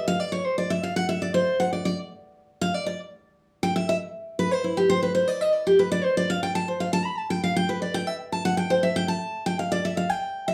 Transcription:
0.08 0.20 F5 loud
0.20 0.32 D5 medium
0.32 0.45 C#5 medium
0.45 0.57 C5 medium
0.58 0.70 D5 medium
0.70 0.83 E5 loud
0.83 0.96 F5 medium
0.96 1.08 F#5 loud
1.09 1.21 E5 loud
1.22 1.34 D5 medium
1.34 1.58 C5 loud
1.60 1.72 F#5 loud
1.73 1.84 D5 medium
1.85 1.97 D5 medium
2.61 2.74 F5 loud
2.74 2.85 D5 medium
2.86 2.99 D5 medium
3.63 3.75 G5 loud
3.76 3.88 E5 loud
3.89 3.96 E5 loud
4.39 4.51 B4 loud
4.51 4.64 C5 loud
4.64 4.77 E4 medium
4.77 4.89 G4 medium
4.90 5.02 C5 loud
5.03 5.14 B4 medium
5.15 5.28 C5 medium
5.28 5.41 D5 loud
5.41 5.54 D#5 loud
5.54 5.66 D5 loud
5.67 5.79 G4 medium
5.79 5.91 B4 medium
5.92 6.04 D5 loud
6.04 6.16 C5 loud
6.17 6.29 D5 loud
6.30 6.42 F5 loud
6.43 6.55 G5 loud
6.55 6.67 A5 loud
6.68 6.80 C5 medium
6.80 6.92 F5 medium
6.93 7.05 A5 loud
7.05 7.18 B5 loud
7.18 7.30 A5 loud
7.30 7.43 G5 loud
7.44 7.56 F5 loud
7.56 7.69 G5 loud
7.69 7.81 B4 medium
7.82 7.94 D5 medium
7.94 8.07 G5 loud
8.07 8.14 E5 loud
8.32 8.45 A5 medium
8.45 8.57 F#5 loud
8.57 8.70 G5 loud
8.70 8.82 C5 medium
8.83 8.95 E5 medium
8.96 9.08 G5 loud
9.08 9.44 A5 medium
9.46 9.58 G5 loud
9.59 9.71 F5 loud
9.72 9.84 D5 loud
9.85 9.97 E5 medium
9.97 10.10 F5 loud
10.10 10.47 G5 loud
10.48 10.54 E5 loud

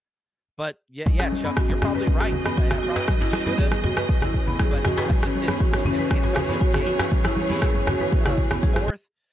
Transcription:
1.06 8.90 E3 medium
1.06 8.90 C#4 medium
1.06 8.90 G#4 medium
1.06 5.06 D#5 medium
1.06 kick loud
1.06 high conga medium
1.19 1.26 C#4 medium
1.19 cross-stick medium
1.19 djembe slap medium
1.19 muted conga medium
1.19 djembe tone medium
1.32 high conga loud
1.44 1.51 B3 medium
1.44 muted conga soft
1.44 high conga medium
1.44 djembe tone medium
1.57 1.69 F#4 medium
1.57 kick loud
1.57 cross-stick medium
1.69 muted conga medium
1.69 high conga medium
1.69 djembe tone medium
1.82 1.95 C#4 medium
1.82 cross-stick medium
1.82 low conga medium
1.82 djembe bass medium
1.95 2.07 B4 medium
1.95 muted conga soft
1.95 djembe tone medium
2.07 kick loud
2.07 high conga medium
2.20 2.27 F#4 medium
2.20 cross-stick medium
2.20 djembe slap medium
2.20 djembe tone medium
2.32 muted conga soft
2.32 low conga medium
2.45 2.52 B3 medium
2.45 cross-stick medium
2.45 djembe tone medium
2.57 2.70 F#4 medium
2.57 kick loud
2.57 muted conga soft
2.71 cross-stick medium
2.71 djembe slap medium
2.71 djembe tone medium
2.71 low conga medium
2.83 2.95 F#4 medium
2.83 muted conga soft
2.96 3.07 B4 medium
2.96 djembe slap medium
2.96 djembe tone medium
3.08 kick loud
3.08 cross-stick medium
3.08 high conga loud
3.21 3.28 E4 medium
3.21 muted conga soft
3.21 djembe slap medium
3.21 djembe tone loud
3.33 cross-stick medium
3.33 high conga loud
3.46 3.53 B3 medium
3.46 muted conga soft
3.46 djembe tone medium
3.46 high conga loud
3.58 3.71 G#4 medium
3.58 kick loud
3.71 cross-stick medium
3.71 muted conga medium
3.71 high conga medium
3.71 djembe tone medium
3.84 3.96 F#4 medium
3.84 low conga medium
3.84 djembe bass medium
3.96 4.08 B4 medium
3.96 cross-stick medium
3.96 muted conga soft
3.96 djembe tone medium
4.09 kick loud
4.22 4.29 E4 medium
4.22 cross-stick medium
4.22 djembe tone medium
4.22 low conga loud
4.34 kick medium
4.34 muted conga soft
4.47 4.54 B3 medium
4.47 djembe tone medium
4.47 low conga medium
4.59 4.72 G#4 medium
4.59 kick loud
4.59 cross-stick medium
4.59 muted conga soft
4.59 high conga medium
4.73 djembe tone medium
4.85 4.97 F#4 loud
4.85 cross-stick medium
4.85 muted conga soft
4.85 low conga loud
4.85 djembe bass medium
4.98 5.09 B4 medium
4.98 djembe slap loud
4.98 djembe tone medium
5.09 8.90 C#5 medium
5.09 kick loud
5.09 high conga loud
5.23 5.30 C#4 medium
5.23 cross-stick medium
5.23 djembe slap medium
5.23 muted conga soft
5.23 djembe tone medium
5.35 high conga medium
5.48 5.55 B3 medium
5.48 cross-stick medium
5.48 muted conga soft
5.48 high conga medium
5.48 djembe tone medium
5.60 5.72 F#4 medium
5.60 kick loud
5.73 cross-stick medium
5.73 muted conga soft
5.73 high conga medium
5.73 djembe tone medium
5.85 5.98 C#4 medium
5.85 djembe bass medium
5.85 low conga medium
5.99 6.10 B4 medium
5.99 muted conga soft
5.99 djembe tone medium
6.11 kick loud
6.11 cross-stick medium
6.11 high conga medium
6.23 6.31 F#4 medium
6.23 djembe slap medium
6.23 djembe tone medium
6.36 cross-stick medium
6.36 muted conga soft
6.36 low conga medium
6.49 6.56 B3 medium
6.49 djembe tone medium
6.61 6.73 F#4 medium
6.61 kick loud
6.61 muted conga soft
6.73 cross-stick medium
6.73 djembe slap medium
6.73 djembe tone medium
6.73 low conga medium
6.86 6.99 F#4 medium
6.86 muted conga soft
6.99 7.11 B4 medium
6.99 cross-stick medium
6.99 djembe slap loud
6.99 djembe tone medium
7.12 kick loud
7.12 high conga loud
7.24 7.31 E4 medium
7.24 cross-stick medium
7.24 djembe slap medium
7.24 muted conga soft
7.24 djembe tone medium
7.37 high conga loud
7.50 7.57 B3 medium
7.50 muted conga soft
7.50 high conga medium
7.50 djembe tone medium
7.62 7.75 G#4 medium
7.62 kick loud
7.62 cross-stick medium
7.74 muted conga soft
7.74 high conga medium
7.74 djembe tone medium
7.87 8.00 F#4 medium
7.87 cross-stick medium
7.87 low conga medium
7.87 djembe bass medium
8.00 8.12 B4 medium
8.00 muted conga soft
8.00 djembe tone medium
8.13 kick loud
8.25 8.32 E4 medium
8.25 cross-stick medium
8.25 djembe tone medium
8.25 low conga loud
8.38 kick medium
8.38 muted conga soft
8.50 8.57 B3 medium
8.50 cross-stick medium
8.50 djembe tone medium
8.50 low conga medium
8.63 8.76 G#4 loud
8.63 kick loud
8.63 muted conga soft
8.63 high conga medium
8.76 cross-stick medium
8.76 djembe tone medium
8.87 djembe bass medium

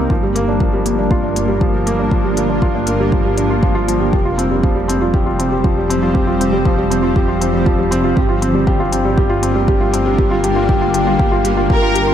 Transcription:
0.00 0.12 G3 medium
0.00 8.14 G3 medium
0.00 0.12 A#3 medium
0.00 0.12 C4 medium
0.00 0.12 D#4 medium
0.00 0.12 G4 medium
0.10 4.11 G1 medium
0.10 0.22 F3 medium
0.10 4.10 A#3 medium
0.10 4.10 D4 medium
0.10 4.10 F4 medium
0.10 4.10 A#4 medium
0.10 kick medium
0.23 0.35 G3 medium
0.35 0.47 A#3 medium
0.35 closed hi-hat medium
0.48 0.55 D4 medium
0.60 0.68 F3 medium
0.60 kick medium
0.73 0.85 G3 medium
0.85 0.98 A#3 medium
0.85 closed hi-hat medium
0.99 1.11 D4 medium
1.11 1.23 F4 medium
1.11 kick loud
1.23 1.36 D4 medium
1.36 1.48 A#3 medium
1.36 closed hi-hat medium
1.48 1.56 G3 medium
1.61 1.73 F3 medium
1.61 kick loud
1.74 1.86 G3 medium
1.87 1.99 A#3 medium
1.87 closed hi-hat medium
1.99 2.06 D4 medium
2.11 2.19 F3 medium
2.11 kick medium
2.24 2.36 G3 medium
2.37 2.49 A#3 medium
2.37 closed hi-hat medium
2.49 2.62 D4 medium
2.62 2.74 F4 medium
2.62 kick medium
2.75 2.87 D4 medium
2.87 2.99 A#3 medium
2.87 closed hi-hat medium
3.00 3.07 G3 medium
3.12 3.25 F3 medium
3.12 kick loud
3.25 3.37 G3 medium
3.37 3.50 D4 medium
3.37 closed hi-hat medium
3.50 3.62 F4 medium
3.63 3.75 F3 medium
3.63 kick loud
3.75 3.87 F4 medium
3.88 4.00 F3 medium
3.88 closed hi-hat medium
4.00 4.11 G4 medium
4.13 8.14 F1 medium
4.13 8.13 F3 medium
4.13 8.13 C4 medium
4.13 4.25 G4 medium
4.13 8.13 G4 medium
4.13 8.13 C5 medium
4.13 kick medium
4.25 4.38 F4 medium
4.38 4.50 C4 medium
4.38 closed hi-hat medium
4.51 4.58 G3 medium
4.63 4.76 F3 medium
4.63 kick loud
4.75 4.88 G3 medium
4.88 5.01 C4 medium
4.88 closed hi-hat medium
5.01 5.09 F4 medium
5.14 5.26 G4 medium
5.14 kick loud
5.26 5.39 F4 medium
5.39 5.51 C4 medium
5.39 closed hi-hat medium
5.52 5.59 G3 medium
5.64 5.77 F3 medium
5.64 kick loud
5.77 5.89 G3 medium
5.90 6.02 C4 medium
5.90 closed hi-hat medium
6.02 6.10 F4 medium
6.02 mid tom medium
6.14 6.27 G4 medium
6.14 kick medium
6.27 6.40 F4 medium
6.40 6.52 C4 medium
6.40 closed hi-hat medium
6.53 6.60 G3 medium
6.65 6.77 F3 medium
6.65 kick medium
6.78 6.90 G3 medium
6.78 mid tom medium
6.90 7.03 C4 medium
6.90 closed hi-hat medium
7.03 7.10 F4 medium
7.16 7.28 G4 medium
7.16 kick medium
7.28 7.41 F4 medium
7.41 7.53 C4 medium
7.41 closed hi-hat medium
7.53 7.61 G3 medium
7.66 7.78 F3 medium
7.66 kick loud
7.79 7.91 G3 medium
7.91 8.03 C4 medium
7.91 closed hi-hat medium
7.91 mid tom medium
8.04 8.11 F4 medium
8.16 12.13 G1 medium
8.16 12.13 G3 medium
8.16 12.13 A#3 medium
8.16 12.13 D4 medium
8.16 10.17 F4 medium
8.16 8.28 G4 medium
8.16 12.13 A#4 medium
8.16 kick medium
8.29 8.41 F4 medium
8.42 8.54 C4 medium
8.42 closed hi-hat medium
8.54 8.62 G3 medium
8.67 8.79 G4 medium
8.67 kick medium
8.80 8.92 F4 medium
8.92 9.04 C4 medium
8.92 closed hi-hat medium
9.05 9.12 G3 medium
9.17 9.30 G4 medium
9.17 kick loud
9.29 9.42 F4 medium
9.43 9.55 C4 medium
9.43 closed hi-hat medium
9.55 9.63 G3 medium
9.68 9.80 G4 medium
9.68 kick loud
9.81 9.93 F4 medium
9.93 10.05 C4 medium
9.93 closed hi-hat medium
10.06 10.13 G3 medium
10.06 mid tom medium
10.18 10.31 G4 medium
10.18 12.13 G4 medium
10.18 kick medium
10.31 10.42 F4 medium
10.44 10.56 G4 medium
10.44 closed hi-hat medium
10.56 10.67 F4 medium
10.69 10.81 G4 medium
10.69 kick loud
10.81 10.92 F4 medium
10.81 mid tom medium
10.94 11.06 G4 medium
10.94 closed hi-hat medium
11.07 11.18 F4 medium
11.19 11.31 G4 medium
11.19 kick loud
11.32 11.43 F4 medium
11.44 11.57 G4 medium
11.44 closed hi-hat medium
11.57 11.68 F4 medium
11.70 11.82 G4 medium
11.70 12.13 A#4 loud
11.70 kick loud
11.82 11.93 F4 medium
11.94 12.07 G4 medium
11.94 closed hi-hat medium
12.07 12.13 F4 medium

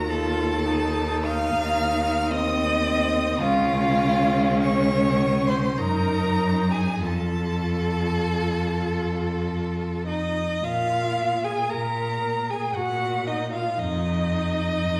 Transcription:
0.00 3.37 D#2 loud
0.00 0.10 A#5 loud
0.09 0.66 F4 loud
0.09 1.23 A4 loud
0.09 1.26 A5 loud
0.67 2.33 D#4 loud
1.25 2.33 F5 loud
1.25 2.32 F6 loud
2.31 2.84 C4 loud
2.31 3.40 D#5 loud
2.31 3.42 D#6 loud
2.85 3.43 C4 loud
3.41 5.79 C#2 loud
3.41 5.80 C#4 loud
3.41 4.61 F4 loud
3.41 4.61 F5 loud
4.62 5.51 C#5 loud
4.62 5.49 C#6 loud
5.48 5.80 C5 loud
5.48 5.80 C6 loud
5.77 7.00 F#2 loud
5.77 7.02 D#4 loud
5.77 6.70 A#4 loud
5.77 6.73 A#5 loud
6.70 7.03 G#4 medium
6.70 7.02 G#5 loud
7.01 10.38 F2 medium
7.01 10.03 F4 medium
7.01 10.06 A4 loud
7.01 10.03 A5 loud
10.06 10.60 D#4 medium
10.06 10.64 D#4 medium
10.06 10.65 D#5 loud
10.62 11.58 A#2 medium
10.62 11.45 F4 medium
10.62 11.46 F5 loud
11.43 11.73 G#4 medium
11.43 11.72 G#4 medium
11.43 11.72 G#5 loud
11.71 12.64 A#2 medium
11.71 12.52 A#4 medium
11.71 12.51 A#4 medium
11.71 12.52 A#5 loud
12.50 12.77 G#4 medium
12.50 12.77 G#5 loud
12.75 13.66 A#2 medium
12.75 13.27 F#4 medium
12.75 13.28 F#4 medium
12.75 13.29 F#5 loud
13.26 13.51 D#4 medium
13.26 13.55 D#4 medium
13.26 13.52 D#5 medium
13.52 13.80 F4 medium
13.52 13.78 F4 medium
13.52 13.80 F5 medium
13.78 14.70 F2 medium
13.78 14.99 D#4 medium
13.78 14.99 D#5 loud
14.83 14.99 F2 medium

